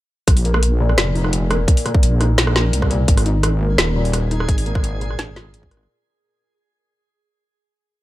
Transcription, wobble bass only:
0.28 A#1
0.98 F1
2.03 A#1
2.73 C2
3.08 G#1
3.78 D#1
4.49 G#1
5.18 G#1

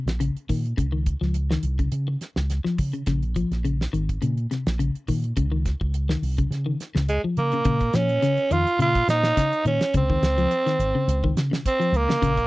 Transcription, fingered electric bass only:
0.05 A#1
0.35 muted fingered electric bass stroke
0.49 A#2
0.78 C#2
1.21 C#2
1.63 C2
1.92 C#3
2.36 C#2
2.78 C#3
3.07 A#1
3.51 A#1
3.93 G#1
4.22 A#2
4.67 A#1
4.95 muted fingered electric bass stroke
5.08 A#2
5.37 C#2
5.81 C#2
6.22 C2
6.51 C#3
6.95 C#2
7.24 muted fingered electric bass stroke
7.37 C#3
7.65 A#2
7.94 A#2
8.51 F2
8.66 muted fingered electric bass stroke
8.79 A#2
9.08 A#2
9.65 A#2
9.94 C#2
10.22 C#2
10.79 G#1
11.08 C#2
11.35 C#3
11.92 C#2
12.22 A#1

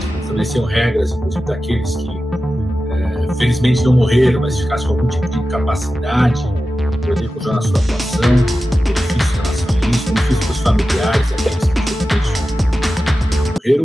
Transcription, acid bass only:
0.01 D2
0.15 D2
0.39 F3
0.50 D3
0.63 G2
0.74 D2
0.98 D2
1.11 D2
1.22 E2
1.36 F3
1.46 D3
1.71 D2
1.84 F2
1.95 D2
2.08 D2
2.32 F3
2.43 D3
2.56 G2
2.67 D2
2.91 D2
3.05 D2
3.16 E2
3.29 F3
3.40 D3
3.64 D2
3.78 F2
3.88 D2
4.02 D2
4.26 F3
4.36 D3
4.50 G2
4.61 D2
4.85 D2
4.98 D2
5.09 E2
5.22 F3
5.33 D3
5.57 D2
5.71 F2
5.82 D2
5.95 D2
6.19 F3
6.30 D3
6.44 G2
6.54 D2
6.78 D2
6.92 D2
7.03 E2
7.16 F3
7.75 D2
7.89 D2
8.13 F3
8.24 D3
8.37 G2
8.48 D2
8.72 D2
8.86 D2
8.96 E2
9.10 F3
9.20 D3
9.45 D2
9.58 F2
9.69 D2
9.82 D2
10.07 F3
10.17 D3
10.31 G2
10.41 D2
10.66 D2
10.79 D2
10.90 E2
11.03 F3
11.14 D3
11.38 D2
11.52 F2
11.62 D2
11.76 D2
12.00 F3
12.11 D3
12.24 G2
12.35 D2
12.59 D2
12.73 D2
12.83 E2
12.97 F3
13.07 D3
13.32 D2
13.45 F2

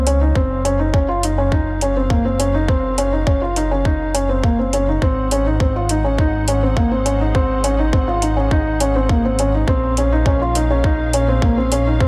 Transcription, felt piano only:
0.07 C#4
0.21 D#4
0.36 C4
0.65 C#4
0.79 D#4
0.94 C#4
1.09 F4
1.24 D#4
1.38 C#4
1.53 D#4
1.82 C#4
1.96 C4
2.10 A#3
2.25 C4
2.39 C#4
2.54 D#4
2.69 C4
2.98 C#4
3.13 D#4
3.27 C#4
3.42 F4
3.56 D#4
3.71 C#4
3.86 D#4
4.14 C#4
4.29 C4
4.44 A#3
4.59 C4
4.73 C#4
4.88 D#4
5.03 C4
5.32 C#4
5.46 D#4
5.61 C4
5.76 F4
5.90 D#4
6.04 C#4
6.20 D#4
6.48 C#4
6.63 C4
6.77 A#3
6.92 C4
7.06 C#4
7.21 D#4
7.35 C4
7.64 C#4
7.79 D#4
7.93 C4
8.08 F4
8.22 D#4
8.37 C#4
8.52 D#4
8.81 C#4
8.95 C4
9.10 A#3
9.25 C4
9.40 C#4
9.54 D#4
9.69 C4
9.98 C#4
10.12 D#4
10.27 C#4
10.41 F4
10.56 D#4
10.70 C#4
10.85 D#4
11.14 C#4
11.28 C4
11.43 A#3
11.57 C4
11.72 C#4
11.87 D#4
12.01 C4

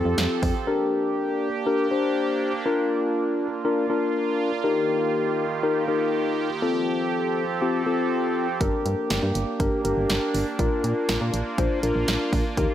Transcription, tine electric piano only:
Already playing: C4 F4 A4
0.67 D4 G4 A#4
1.67 D4 G4 A#4
1.91 D4 G4 C5
2.66 D4 F4 A#4
3.65 D4 F4 A#4
3.90 D4 F4 A#4
4.64 D#4 G4 A#4
5.63 D#4 G4 A#4
5.88 D#4 G4 A#4
6.62 C4 F4 A4
7.62 C4 F4 G4
7.86 C4 F4 A4
8.61 D4 G4 A#4
9.60 D4 G4 A#4
9.85 D4 G4 A#4
10.59 D4 F4 A#4
11.58 D4 F4 C5
11.83 D4 F4 A#4
12.57 D#4 G4 A#4

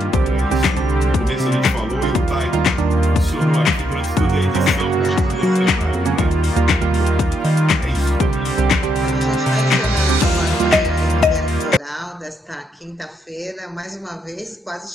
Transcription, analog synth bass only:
0.13 C2
0.51 C2
0.77 C2
1.40 C3
1.77 A#1
1.90 A#1
2.15 D#2
2.53 D#2
2.78 D#2
3.41 D#3
3.79 C2
3.92 D#2
4.17 F#2
4.55 F#2
4.80 F#2
5.43 F#3
5.81 D#2
5.93 F2
6.18 D#2
6.56 D#2
6.81 D#2
7.44 D#3
7.82 C2
7.95 C#2
8.20 C2
8.58 C2
8.83 C2
9.46 C3
9.84 A#1
9.97 D2
10.22 D#2
10.60 D#2
10.85 D#2
11.73 D#2

